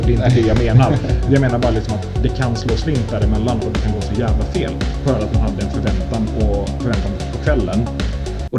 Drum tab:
HH |xxxxxxxxxxxxxxxx|xxxxxxxxxxxxxxxx|xxxxxxxxxxxxxxxx|xxxxxxxxxxxxxxxx|
SD |----o-------o---|----o-o-----o---|----o-------o---|----o-o-----o---|
BD |o---o---o---o---|o---o---o---o---|o---o---o---o---|o---o---o---o---|